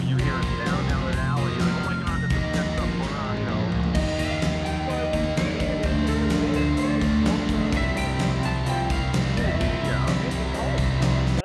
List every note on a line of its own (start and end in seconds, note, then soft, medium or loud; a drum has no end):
0.00 0.18 F1 medium
0.00 0.15 F2 medium
0.00 0.15 C3 medium
0.19 0.41 F1 medium
0.19 0.42 F2 medium
0.19 0.42 C3 medium
0.19 0.42 F3 medium
0.19 0.66 C5 medium
0.19 kick medium
0.19 closed hi-hat medium
0.42 0.65 A#1 medium
0.42 0.66 A#2 medium
0.42 0.66 F3 medium
0.42 0.66 A#3 medium
0.42 kick loud
0.42 closed hi-hat medium
0.66 0.88 C2 medium
0.66 0.89 C3 medium
0.66 0.89 G3 medium
0.66 0.90 C4 loud
0.66 1.13 G#4 medium
0.66 snare loud
0.66 closed hi-hat medium
0.89 1.12 F1 medium
0.89 1.12 F2 medium
0.89 1.13 C3 medium
0.89 1.13 F3 medium
0.89 kick loud
0.89 closed hi-hat soft
1.13 1.35 F1 medium
1.13 1.32 F2 medium
1.13 1.33 C3 medium
1.13 1.37 C5 medium
1.13 kick medium
1.13 closed hi-hat medium
1.37 1.59 A#1 medium
1.37 1.60 A#2 medium
1.37 1.61 F3 medium
1.37 1.61 A#3 medium
1.37 1.60 D#5 medium
1.37 closed hi-hat medium
1.59 1.82 F1 medium
1.59 1.84 F2 medium
1.59 1.84 C3 medium
1.59 1.84 F3 loud
1.59 2.07 F5 medium
1.59 snare medium
1.59 closed hi-hat medium
1.83 2.06 F1 medium
1.83 2.03 F2 medium
1.83 2.04 C3 medium
1.83 closed hi-hat medium
2.07 2.29 F1 medium
2.07 2.27 F2 medium
2.07 2.27 C3 medium
2.07 2.77 A#5 medium
2.07 kick medium
2.07 closed hi-hat medium
2.30 2.75 D#2 medium
2.30 2.78 D#3 medium
2.30 2.78 A#3 medium
2.30 2.78 D#4 medium
2.30 kick loud
2.30 closed hi-hat medium
2.53 snare loud
2.53 closed hi-hat medium
2.78 3.00 A#1 medium
2.78 3.02 A#2 medium
2.78 3.02 F3 medium
2.78 3.02 A#3 medium
2.78 kick medium
2.78 closed hi-hat medium
3.02 3.46 G#1 medium
3.02 3.49 G#2 medium
3.02 3.49 D#3 medium
3.02 3.49 G#3 loud
3.02 snare medium
3.25 high tom medium
3.37 high tom medium
3.48 3.92 A#1 medium
3.48 3.96 A#2 medium
3.48 3.96 F3 medium
3.48 3.96 A#3 loud
3.48 mid tom medium
3.72 floor tom medium
3.83 floor tom medium
3.95 4.14 D#2 medium
3.95 4.66 D#3 medium
3.95 4.66 A#3 medium
3.95 4.66 D#4 medium
3.95 4.65 G4 loud
3.95 4.17 D#5 medium
3.95 kick loud
3.95 crash loud
4.19 4.37 D#2 medium
4.19 4.64 F5 loud
4.19 closed hi-hat medium
4.42 4.61 D#2 medium
4.42 snare loud
4.42 closed hi-hat medium
4.65 4.85 D#2 medium
4.65 5.84 A#3 medium
4.65 5.83 D#4 medium
4.65 5.83 G4 medium
4.65 4.90 G5 medium
4.65 closed hi-hat medium
4.69 5.83 D#3 medium
4.89 5.08 D#2 medium
4.89 5.37 D#5 medium
4.89 closed hi-hat medium
5.13 5.32 D#2 medium
5.13 5.35 D#3 medium
5.13 5.36 A#3 medium
5.13 5.36 D#4 medium
5.13 kick medium
5.13 closed hi-hat medium
5.36 5.55 D#2 medium
5.36 5.83 D#3 medium
5.36 5.83 A#3 medium
5.36 5.84 D#4 medium
5.36 5.81 D5 medium
5.36 snare loud
5.36 closed hi-hat medium
5.60 5.79 G2 medium
5.60 kick medium
5.60 closed hi-hat medium
5.83 6.02 D2 medium
5.83 6.53 D3 medium
5.83 6.54 A3 medium
5.83 6.55 D4 medium
5.83 6.53 F4 medium
5.83 6.09 C5 medium
5.83 kick loud
5.83 closed hi-hat medium
6.07 6.26 D2 medium
6.07 6.44 A#4 medium
6.07 closed hi-hat medium
6.30 6.49 A1 medium
6.30 snare loud
6.30 closed hi-hat medium
6.44 6.56 A4 medium
6.53 6.72 D2 medium
6.53 7.72 D3 medium
6.53 7.72 A3 medium
6.53 7.74 D4 medium
6.53 7.71 F4 medium
6.53 6.79 C5 medium
6.53 closed hi-hat medium
6.77 6.96 D2 medium
6.77 7.46 D5 medium
6.77 closed hi-hat medium
7.01 7.20 D2 medium
7.01 7.22 D3 medium
7.01 7.24 A3 medium
7.01 7.26 D4 medium
7.01 kick medium
7.01 closed hi-hat medium
7.23 7.61 B1 medium
7.23 7.70 D3 medium
7.23 7.71 A3 medium
7.23 7.73 D4 medium
7.23 snare loud
7.23 closed hi-hat medium
7.49 kick medium
7.49 closed hi-hat medium
7.72 7.91 C2 medium
7.72 8.45 C3 medium
7.72 8.44 E3 medium
7.72 8.44 G3 medium
7.72 8.44 C4 loud
7.72 8.10 E4 medium
7.72 8.43 E4 loud
7.72 8.10 C5 medium
7.72 8.11 D5 loud
7.72 kick loud
7.72 closed hi-hat medium
7.77 7.99 E5 medium
7.94 8.14 C2 medium
7.94 8.45 G5 loud
7.94 closed hi-hat medium
8.18 8.37 C2 medium
8.18 8.58 E4 medium
8.18 8.58 C5 medium
8.18 8.59 D5 medium
8.18 snare loud
8.18 closed hi-hat medium
8.42 8.61 C2 medium
8.42 9.60 C3 medium
8.42 9.60 E3 medium
8.42 9.60 G3 medium
8.42 9.62 C4 medium
8.42 9.59 E4 medium
8.42 8.69 A5 medium
8.42 closed hi-hat medium
8.65 8.84 C2 medium
8.65 9.05 E4 medium
8.65 9.05 C5 medium
8.65 9.05 D5 medium
8.65 8.91 G5 loud
8.65 closed hi-hat medium
8.89 9.08 C2 medium
8.89 9.11 C3 medium
8.89 9.13 G3 medium
8.89 9.15 C4 medium
8.89 9.35 F5 medium
8.89 kick medium
8.89 closed hi-hat medium
9.12 9.32 C2 medium
9.12 9.59 C3 medium
9.12 9.60 G3 medium
9.12 9.63 C4 medium
9.12 9.52 E4 medium
9.12 9.52 C5 medium
9.12 9.52 D5 medium
9.12 snare loud
9.12 closed hi-hat medium
9.27 snare soft
9.37 9.55 E2 medium
9.37 11.21 E5 medium
9.37 kick medium
9.37 closed hi-hat medium
9.60 9.79 A#2 loud
9.60 10.30 C3 medium
9.60 10.30 E3 medium
9.60 10.30 G3 medium
9.60 10.30 C4 medium
9.60 9.99 E4 medium
9.60 10.29 E4 loud
9.60 9.99 C5 medium
9.60 9.99 D5 medium
9.60 kick loud
9.60 closed hi-hat medium
9.83 10.02 C2 medium
9.83 closed hi-hat medium
10.07 10.26 G1 medium
10.07 10.45 E4 medium
10.07 10.45 C5 medium
10.07 10.45 D5 loud
10.07 snare loud
10.07 closed hi-hat medium
10.30 10.50 C2 medium
10.30 11.41 C3 medium
10.30 11.41 E3 medium
10.30 11.41 G3 medium
10.30 11.41 C4 medium
10.30 11.41 E4 medium
10.30 closed hi-hat medium
10.54 10.73 C2 medium
10.54 10.92 E4 medium
10.54 10.92 C5 medium
10.54 10.92 D5 loud
10.54 closed hi-hat medium
10.78 10.96 C2 medium
10.78 11.00 C3 medium
10.78 11.01 G3 medium
10.78 11.00 C4 medium
10.78 kick medium
10.78 closed hi-hat medium
11.01 11.38 C2 medium
11.01 11.41 C3 medium
11.01 11.41 G3 medium
11.01 11.41 C4 medium
11.01 11.40 E4 medium
11.01 11.40 C5 medium
11.01 11.40 D5 loud
11.01 snare loud
11.01 closed hi-hat medium
11.27 snare medium
11.37 snare medium